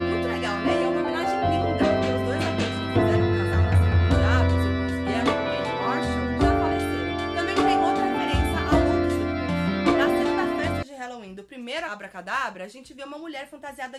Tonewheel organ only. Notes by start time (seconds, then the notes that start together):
Already playing: F3 C4 D5 E5
1.03 B4 G5
1.22 A4 F5
1.42 G4 E5
1.61 E4 C5
1.79 C4 E4 G4 E5
2.95 B3 F4 A4 E5
3.33 A5
3.74 D5
4.12 C3 E4 B4 D5
6.41 G3 F4 G4 D5
6.48 A3
8.73 C4 F4 D5 E5